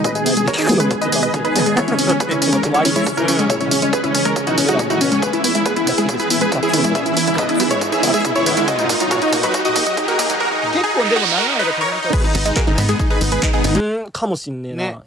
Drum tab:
CC |----------------|----------------|----------------|----------------|
HH |xxoxxxoxxxoxxxox|xxoxxxoxxxoxxxox|xxoxxxoxxxoxxxox|xxoxxxoxxxoxxxox|
TB |xxxxxxxxxxxxxxxx|xxxxxxxxxxxxxxxx|xxxxxxxxxxxxxxxx|xxxxxxxxxxxxxxxx|
CP |----------------|----------------|----------------|----------------|
T2 |----------------|----------------|----------------|--------------o-|
BD |o---o---o---o---|o---o---o---o---|o---o---o---o---|o---o---o---o---|

CC |----------------|----------------|----------------|x---------------|
HH |xxoxxxoxxxoxxxox|xxoxxxoxxxoxxxox|----------------|xxoxxxoxxxoxxxox|
TB |xxxxxxxxxxxxxxxx|xxxxxxxxxxxxxxxx|----------------|xxxxxxxxxxxxxxxx|
CP |----------------|----------------|----------------|----x-------x---|
T2 |---o-----o------|--------------o-|----------------|---------------o|
BD |o---o---o---o---|o-o-o-o-o-o-o-o-|----------------|o---o---o---o---|